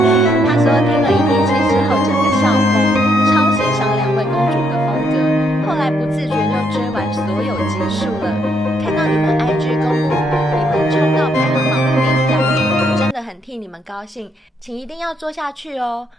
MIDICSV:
0, 0, Header, 1, 5, 480
1, 0, Start_track
1, 0, Key_signature, -4, "major"
1, 0, Tempo, 417537
1, 1235, Time_signature, 6, 3, 24, 8
1, 4128, Tempo, 453172
1, 7008, Tempo, 427350
1, 7968, Tempo, 417827
1, 14796, End_track
2, 0, Start_track
2, 0, Title_t, "Violin"
2, 0, Program_c, 0, 40
2, 0, Note_on_c, 0, 78, 90
2, 292, Note_on_c, 0, 76, 75
2, 309, Note_off_c, 0, 78, 0
2, 508, Note_off_c, 0, 76, 0
2, 515, Note_on_c, 0, 74, 80
2, 607, Note_off_c, 0, 74, 0
2, 749, Note_on_c, 0, 75, 82
2, 987, Note_off_c, 0, 75, 0
2, 996, Note_on_c, 0, 74, 84
2, 1227, Note_on_c, 0, 79, 108
2, 1244, Note_off_c, 0, 74, 0
2, 1469, Note_off_c, 0, 79, 0
2, 1476, Note_on_c, 0, 82, 85
2, 1714, Note_on_c, 0, 84, 75
2, 1731, Note_off_c, 0, 82, 0
2, 1950, Note_on_c, 0, 82, 80
2, 1968, Note_off_c, 0, 84, 0
2, 2183, Note_off_c, 0, 82, 0
2, 2190, Note_on_c, 0, 84, 88
2, 2420, Note_off_c, 0, 84, 0
2, 2427, Note_on_c, 0, 85, 97
2, 2675, Note_on_c, 0, 84, 103
2, 2692, Note_off_c, 0, 85, 0
2, 3398, Note_on_c, 0, 87, 96
2, 3415, Note_off_c, 0, 84, 0
2, 4120, Note_off_c, 0, 87, 0
2, 4126, Note_on_c, 0, 84, 95
2, 4363, Note_on_c, 0, 80, 75
2, 4379, Note_off_c, 0, 84, 0
2, 4595, Note_on_c, 0, 79, 65
2, 4611, Note_off_c, 0, 80, 0
2, 4826, Note_off_c, 0, 79, 0
2, 4832, Note_on_c, 0, 77, 72
2, 5075, Note_on_c, 0, 75, 64
2, 5091, Note_off_c, 0, 77, 0
2, 5321, Note_on_c, 0, 77, 67
2, 5336, Note_off_c, 0, 75, 0
2, 5559, Note_off_c, 0, 77, 0
2, 5567, Note_on_c, 0, 75, 61
2, 6280, Note_off_c, 0, 75, 0
2, 7002, Note_on_c, 0, 80, 75
2, 7229, Note_off_c, 0, 80, 0
2, 7258, Note_on_c, 0, 84, 60
2, 7496, Note_on_c, 0, 82, 56
2, 7513, Note_off_c, 0, 84, 0
2, 7729, Note_off_c, 0, 82, 0
2, 7736, Note_on_c, 0, 80, 61
2, 8084, Note_off_c, 0, 80, 0
2, 8091, Note_on_c, 0, 84, 54
2, 8201, Note_on_c, 0, 85, 69
2, 8219, Note_off_c, 0, 84, 0
2, 8448, Note_on_c, 0, 84, 75
2, 8465, Note_off_c, 0, 85, 0
2, 8689, Note_off_c, 0, 84, 0
2, 8696, Note_on_c, 0, 82, 58
2, 8923, Note_off_c, 0, 82, 0
2, 8930, Note_on_c, 0, 79, 57
2, 9178, Note_on_c, 0, 75, 64
2, 9196, Note_off_c, 0, 79, 0
2, 9901, Note_off_c, 0, 75, 0
2, 9908, Note_on_c, 0, 75, 83
2, 10148, Note_on_c, 0, 79, 71
2, 10166, Note_off_c, 0, 75, 0
2, 10378, Note_off_c, 0, 79, 0
2, 10385, Note_on_c, 0, 77, 62
2, 10477, Note_off_c, 0, 77, 0
2, 10621, Note_on_c, 0, 75, 64
2, 10713, Note_off_c, 0, 75, 0
2, 10991, Note_on_c, 0, 79, 62
2, 11107, Note_off_c, 0, 79, 0
2, 11114, Note_on_c, 0, 82, 76
2, 11348, Note_off_c, 0, 82, 0
2, 11353, Note_on_c, 0, 80, 86
2, 11445, Note_off_c, 0, 80, 0
2, 11590, Note_on_c, 0, 79, 70
2, 11824, Note_on_c, 0, 77, 77
2, 11841, Note_off_c, 0, 79, 0
2, 12062, Note_on_c, 0, 75, 81
2, 12079, Note_off_c, 0, 77, 0
2, 12758, Note_off_c, 0, 75, 0
2, 12765, Note_on_c, 0, 84, 104
2, 12857, Note_off_c, 0, 84, 0
2, 13000, Note_on_c, 0, 87, 87
2, 13251, Note_on_c, 0, 86, 77
2, 13268, Note_off_c, 0, 87, 0
2, 13461, Note_off_c, 0, 86, 0
2, 13468, Note_on_c, 0, 84, 92
2, 13829, Note_off_c, 0, 84, 0
2, 13846, Note_on_c, 0, 87, 72
2, 13895, Note_off_c, 0, 87, 0
2, 13955, Note_on_c, 0, 89, 111
2, 14181, Note_on_c, 0, 87, 107
2, 14198, Note_off_c, 0, 89, 0
2, 14426, Note_on_c, 0, 89, 94
2, 14444, Note_off_c, 0, 87, 0
2, 14681, Note_on_c, 0, 87, 86
2, 14698, Note_off_c, 0, 89, 0
2, 14796, Note_off_c, 0, 87, 0
2, 14796, End_track
3, 0, Start_track
3, 0, Title_t, "Violin"
3, 0, Program_c, 1, 40
3, 39, Note_on_c, 1, 57, 58
3, 162, Note_on_c, 1, 60, 53
3, 179, Note_off_c, 1, 57, 0
3, 272, Note_off_c, 1, 60, 0
3, 279, Note_on_c, 1, 57, 51
3, 401, Note_on_c, 1, 60, 52
3, 419, Note_off_c, 1, 57, 0
3, 511, Note_off_c, 1, 60, 0
3, 518, Note_on_c, 1, 58, 50
3, 639, Note_on_c, 1, 62, 48
3, 656, Note_off_c, 1, 58, 0
3, 755, Note_on_c, 1, 58, 51
3, 773, Note_off_c, 1, 62, 0
3, 874, Note_on_c, 1, 62, 48
3, 891, Note_off_c, 1, 58, 0
3, 987, Note_off_c, 1, 62, 0
3, 994, Note_on_c, 1, 58, 55
3, 1106, Note_on_c, 1, 62, 51
3, 1123, Note_off_c, 1, 58, 0
3, 1226, Note_off_c, 1, 62, 0
3, 1232, Note_on_c, 1, 61, 57
3, 1359, Note_on_c, 1, 63, 52
3, 1376, Note_off_c, 1, 61, 0
3, 1470, Note_on_c, 1, 61, 53
3, 1487, Note_off_c, 1, 63, 0
3, 1583, Note_on_c, 1, 63, 49
3, 1600, Note_off_c, 1, 61, 0
3, 1698, Note_off_c, 1, 63, 0
3, 1705, Note_on_c, 1, 61, 56
3, 1826, Note_on_c, 1, 63, 48
3, 1843, Note_off_c, 1, 61, 0
3, 1943, Note_on_c, 1, 61, 53
3, 1960, Note_off_c, 1, 63, 0
3, 2062, Note_on_c, 1, 63, 51
3, 2079, Note_off_c, 1, 61, 0
3, 2174, Note_off_c, 1, 63, 0
3, 2181, Note_on_c, 1, 61, 49
3, 2309, Note_on_c, 1, 63, 51
3, 2326, Note_off_c, 1, 61, 0
3, 2418, Note_on_c, 1, 61, 47
3, 2436, Note_off_c, 1, 63, 0
3, 2537, Note_on_c, 1, 63, 45
3, 2555, Note_off_c, 1, 61, 0
3, 2656, Note_off_c, 1, 63, 0
3, 2663, Note_on_c, 1, 60, 56
3, 2777, Note_on_c, 1, 63, 52
3, 2795, Note_off_c, 1, 60, 0
3, 2906, Note_on_c, 1, 60, 54
3, 2924, Note_off_c, 1, 63, 0
3, 3025, Note_on_c, 1, 63, 53
3, 3043, Note_off_c, 1, 60, 0
3, 3135, Note_off_c, 1, 63, 0
3, 3142, Note_on_c, 1, 60, 49
3, 3257, Note_on_c, 1, 63, 53
3, 3274, Note_off_c, 1, 60, 0
3, 3379, Note_on_c, 1, 60, 49
3, 3396, Note_off_c, 1, 63, 0
3, 3510, Note_on_c, 1, 63, 49
3, 3528, Note_off_c, 1, 60, 0
3, 3626, Note_off_c, 1, 63, 0
3, 3633, Note_on_c, 1, 60, 46
3, 3754, Note_on_c, 1, 63, 50
3, 3771, Note_off_c, 1, 60, 0
3, 3887, Note_on_c, 1, 60, 42
3, 3904, Note_off_c, 1, 63, 0
3, 4005, Note_on_c, 1, 63, 43
3, 4022, Note_off_c, 1, 60, 0
3, 4118, Note_off_c, 1, 63, 0
3, 4125, Note_on_c, 1, 56, 53
3, 4786, Note_off_c, 1, 56, 0
3, 4824, Note_on_c, 1, 58, 48
3, 5554, Note_on_c, 1, 60, 39
3, 5570, Note_off_c, 1, 58, 0
3, 6278, Note_on_c, 1, 55, 42
3, 6294, Note_off_c, 1, 60, 0
3, 6784, Note_off_c, 1, 55, 0
3, 7004, Note_on_c, 1, 72, 44
3, 7094, Note_off_c, 1, 72, 0
3, 7248, Note_on_c, 1, 72, 39
3, 7338, Note_off_c, 1, 72, 0
3, 7492, Note_on_c, 1, 72, 38
3, 7582, Note_off_c, 1, 72, 0
3, 7736, Note_on_c, 1, 72, 40
3, 7825, Note_off_c, 1, 72, 0
3, 7972, Note_on_c, 1, 72, 37
3, 8064, Note_off_c, 1, 72, 0
3, 8213, Note_on_c, 1, 72, 39
3, 8305, Note_off_c, 1, 72, 0
3, 8456, Note_on_c, 1, 73, 45
3, 8548, Note_off_c, 1, 73, 0
3, 8696, Note_on_c, 1, 73, 45
3, 8788, Note_off_c, 1, 73, 0
3, 8933, Note_on_c, 1, 73, 41
3, 9024, Note_off_c, 1, 73, 0
3, 9181, Note_on_c, 1, 72, 39
3, 9273, Note_off_c, 1, 72, 0
3, 9415, Note_on_c, 1, 72, 41
3, 9507, Note_off_c, 1, 72, 0
3, 9671, Note_on_c, 1, 72, 38
3, 9763, Note_off_c, 1, 72, 0
3, 9906, Note_on_c, 1, 70, 48
3, 9998, Note_off_c, 1, 70, 0
3, 10142, Note_on_c, 1, 70, 51
3, 10234, Note_off_c, 1, 70, 0
3, 10390, Note_on_c, 1, 70, 39
3, 10482, Note_off_c, 1, 70, 0
3, 10624, Note_on_c, 1, 70, 43
3, 10716, Note_off_c, 1, 70, 0
3, 10865, Note_on_c, 1, 70, 46
3, 10957, Note_off_c, 1, 70, 0
3, 11101, Note_on_c, 1, 70, 44
3, 11193, Note_off_c, 1, 70, 0
3, 11336, Note_on_c, 1, 70, 58
3, 11428, Note_off_c, 1, 70, 0
3, 11581, Note_on_c, 1, 70, 54
3, 11673, Note_off_c, 1, 70, 0
3, 11821, Note_on_c, 1, 70, 44
3, 11913, Note_off_c, 1, 70, 0
3, 12051, Note_on_c, 1, 70, 52
3, 12143, Note_off_c, 1, 70, 0
3, 12280, Note_on_c, 1, 70, 50
3, 12372, Note_off_c, 1, 70, 0
3, 12523, Note_on_c, 1, 70, 55
3, 12615, Note_off_c, 1, 70, 0
3, 12763, Note_on_c, 1, 72, 58
3, 12879, Note_on_c, 1, 75, 52
3, 12897, Note_off_c, 1, 72, 0
3, 13005, Note_on_c, 1, 72, 57
3, 13023, Note_off_c, 1, 75, 0
3, 13125, Note_on_c, 1, 75, 52
3, 13143, Note_off_c, 1, 72, 0
3, 13238, Note_off_c, 1, 75, 0
3, 13244, Note_on_c, 1, 72, 47
3, 13359, Note_on_c, 1, 75, 58
3, 13377, Note_off_c, 1, 72, 0
3, 13478, Note_on_c, 1, 72, 58
3, 13495, Note_off_c, 1, 75, 0
3, 13594, Note_on_c, 1, 75, 54
3, 13611, Note_off_c, 1, 72, 0
3, 13715, Note_off_c, 1, 75, 0
3, 13722, Note_on_c, 1, 72, 55
3, 13848, Note_on_c, 1, 75, 56
3, 13865, Note_off_c, 1, 72, 0
3, 13959, Note_on_c, 1, 72, 55
3, 13976, Note_off_c, 1, 75, 0
3, 14077, Note_on_c, 1, 75, 53
3, 14094, Note_off_c, 1, 72, 0
3, 14204, Note_off_c, 1, 75, 0
3, 14211, Note_on_c, 1, 72, 62
3, 14327, Note_on_c, 1, 75, 59
3, 14344, Note_off_c, 1, 72, 0
3, 14446, Note_on_c, 1, 72, 63
3, 14464, Note_off_c, 1, 75, 0
3, 14556, Note_on_c, 1, 75, 58
3, 14574, Note_off_c, 1, 72, 0
3, 14673, Note_off_c, 1, 75, 0
3, 14680, Note_on_c, 1, 72, 51
3, 14796, Note_off_c, 1, 72, 0
3, 14796, End_track
4, 0, Start_track
4, 0, Title_t, "Viola"
4, 0, Program_c, 2, 41
4, 0, Note_on_c, 2, 66, 61
4, 293, Note_on_c, 2, 64, 65
4, 310, Note_off_c, 2, 66, 0
4, 528, Note_off_c, 2, 64, 0
4, 533, Note_on_c, 2, 62, 74
4, 625, Note_off_c, 2, 62, 0
4, 767, Note_on_c, 2, 63, 66
4, 996, Note_off_c, 2, 63, 0
4, 1002, Note_on_c, 2, 62, 62
4, 1094, Note_off_c, 2, 62, 0
4, 1234, Note_on_c, 2, 67, 76
4, 1326, Note_off_c, 2, 67, 0
4, 1474, Note_on_c, 2, 70, 67
4, 1703, Note_off_c, 2, 70, 0
4, 1710, Note_on_c, 2, 72, 68
4, 1940, Note_off_c, 2, 72, 0
4, 1947, Note_on_c, 2, 70, 75
4, 2039, Note_off_c, 2, 70, 0
4, 2188, Note_on_c, 2, 72, 74
4, 2280, Note_off_c, 2, 72, 0
4, 2425, Note_on_c, 2, 73, 71
4, 2671, Note_on_c, 2, 72, 79
4, 2688, Note_off_c, 2, 73, 0
4, 3395, Note_on_c, 2, 75, 83
4, 3412, Note_off_c, 2, 72, 0
4, 4125, Note_off_c, 2, 75, 0
4, 4132, Note_on_c, 2, 72, 72
4, 4217, Note_off_c, 2, 72, 0
4, 4373, Note_on_c, 2, 68, 54
4, 4596, Note_off_c, 2, 68, 0
4, 4610, Note_on_c, 2, 67, 54
4, 4833, Note_off_c, 2, 67, 0
4, 4841, Note_on_c, 2, 65, 65
4, 5073, Note_on_c, 2, 63, 55
4, 5088, Note_off_c, 2, 65, 0
4, 5308, Note_off_c, 2, 63, 0
4, 5314, Note_on_c, 2, 65, 48
4, 5555, Note_on_c, 2, 63, 48
4, 5571, Note_off_c, 2, 65, 0
4, 6288, Note_off_c, 2, 63, 0
4, 7005, Note_on_c, 2, 63, 38
4, 7095, Note_off_c, 2, 63, 0
4, 7254, Note_on_c, 2, 63, 39
4, 7344, Note_off_c, 2, 63, 0
4, 7492, Note_on_c, 2, 63, 38
4, 7582, Note_off_c, 2, 63, 0
4, 7729, Note_on_c, 2, 63, 42
4, 7819, Note_off_c, 2, 63, 0
4, 7970, Note_on_c, 2, 63, 35
4, 8061, Note_off_c, 2, 63, 0
4, 8210, Note_on_c, 2, 63, 35
4, 8302, Note_off_c, 2, 63, 0
4, 8451, Note_on_c, 2, 63, 43
4, 8543, Note_off_c, 2, 63, 0
4, 8690, Note_on_c, 2, 63, 39
4, 8782, Note_off_c, 2, 63, 0
4, 8929, Note_on_c, 2, 63, 39
4, 9021, Note_off_c, 2, 63, 0
4, 9178, Note_on_c, 2, 63, 46
4, 9270, Note_off_c, 2, 63, 0
4, 9428, Note_on_c, 2, 63, 42
4, 9520, Note_off_c, 2, 63, 0
4, 9670, Note_on_c, 2, 63, 37
4, 9762, Note_off_c, 2, 63, 0
4, 9919, Note_on_c, 2, 67, 47
4, 10011, Note_off_c, 2, 67, 0
4, 10154, Note_on_c, 2, 67, 44
4, 10246, Note_off_c, 2, 67, 0
4, 10384, Note_on_c, 2, 67, 39
4, 10476, Note_off_c, 2, 67, 0
4, 10619, Note_on_c, 2, 67, 52
4, 10711, Note_off_c, 2, 67, 0
4, 10859, Note_on_c, 2, 67, 46
4, 10951, Note_off_c, 2, 67, 0
4, 11103, Note_on_c, 2, 67, 46
4, 11195, Note_off_c, 2, 67, 0
4, 11351, Note_on_c, 2, 65, 56
4, 11442, Note_off_c, 2, 65, 0
4, 11589, Note_on_c, 2, 65, 51
4, 11680, Note_off_c, 2, 65, 0
4, 11830, Note_on_c, 2, 65, 47
4, 11922, Note_off_c, 2, 65, 0
4, 12061, Note_on_c, 2, 67, 64
4, 12153, Note_off_c, 2, 67, 0
4, 12306, Note_on_c, 2, 67, 58
4, 12398, Note_off_c, 2, 67, 0
4, 12543, Note_on_c, 2, 67, 58
4, 12635, Note_off_c, 2, 67, 0
4, 12780, Note_on_c, 2, 60, 63
4, 12898, Note_on_c, 2, 63, 53
4, 12915, Note_off_c, 2, 60, 0
4, 13010, Note_on_c, 2, 60, 60
4, 13028, Note_off_c, 2, 63, 0
4, 13129, Note_on_c, 2, 63, 49
4, 13146, Note_off_c, 2, 60, 0
4, 13249, Note_off_c, 2, 63, 0
4, 13256, Note_on_c, 2, 60, 50
4, 13371, Note_on_c, 2, 63, 52
4, 13388, Note_off_c, 2, 60, 0
4, 13486, Note_on_c, 2, 60, 60
4, 13503, Note_off_c, 2, 63, 0
4, 13602, Note_on_c, 2, 63, 52
4, 13619, Note_off_c, 2, 60, 0
4, 13720, Note_off_c, 2, 63, 0
4, 13726, Note_on_c, 2, 60, 59
4, 13846, Note_on_c, 2, 63, 52
4, 13864, Note_off_c, 2, 60, 0
4, 13975, Note_on_c, 2, 60, 53
4, 13993, Note_off_c, 2, 63, 0
4, 14090, Note_on_c, 2, 63, 53
4, 14107, Note_off_c, 2, 60, 0
4, 14203, Note_off_c, 2, 63, 0
4, 14210, Note_on_c, 2, 63, 59
4, 14335, Note_on_c, 2, 65, 58
4, 14353, Note_off_c, 2, 63, 0
4, 14458, Note_on_c, 2, 63, 57
4, 14475, Note_off_c, 2, 65, 0
4, 14574, Note_on_c, 2, 65, 56
4, 14592, Note_off_c, 2, 63, 0
4, 14691, Note_off_c, 2, 65, 0
4, 14699, Note_on_c, 2, 63, 55
4, 14796, Note_off_c, 2, 63, 0
4, 14796, End_track
5, 0, Start_track
5, 0, Title_t, "Cello"
5, 0, Program_c, 3, 42
5, 0, Note_on_c, 3, 45, 78
5, 447, Note_off_c, 3, 45, 0
5, 539, Note_on_c, 3, 46, 73
5, 1159, Note_off_c, 3, 46, 0
5, 1243, Note_on_c, 3, 43, 69
5, 1868, Note_off_c, 3, 43, 0
5, 1959, Note_on_c, 3, 43, 65
5, 2586, Note_off_c, 3, 43, 0
5, 2671, Note_on_c, 3, 44, 72
5, 3305, Note_off_c, 3, 44, 0
5, 3389, Note_on_c, 3, 44, 60
5, 4039, Note_off_c, 3, 44, 0
5, 4128, Note_on_c, 3, 48, 54
5, 4787, Note_off_c, 3, 48, 0
5, 4836, Note_on_c, 3, 49, 48
5, 5558, Note_on_c, 3, 51, 49
5, 5574, Note_off_c, 3, 49, 0
5, 6283, Note_off_c, 3, 51, 0
5, 6289, Note_on_c, 3, 51, 41
5, 6779, Note_off_c, 3, 51, 0
5, 7008, Note_on_c, 3, 44, 53
5, 7645, Note_off_c, 3, 44, 0
5, 7732, Note_on_c, 3, 44, 50
5, 8366, Note_off_c, 3, 44, 0
5, 8451, Note_on_c, 3, 43, 57
5, 9095, Note_off_c, 3, 43, 0
5, 9185, Note_on_c, 3, 44, 49
5, 9829, Note_off_c, 3, 44, 0
5, 9915, Note_on_c, 3, 51, 61
5, 10542, Note_off_c, 3, 51, 0
5, 10626, Note_on_c, 3, 51, 52
5, 11264, Note_off_c, 3, 51, 0
5, 11345, Note_on_c, 3, 50, 61
5, 11977, Note_off_c, 3, 50, 0
5, 12056, Note_on_c, 3, 51, 69
5, 12684, Note_off_c, 3, 51, 0
5, 12765, Note_on_c, 3, 48, 69
5, 14205, Note_on_c, 3, 44, 70
5, 14222, Note_off_c, 3, 48, 0
5, 14796, Note_off_c, 3, 44, 0
5, 14796, End_track
0, 0, End_of_file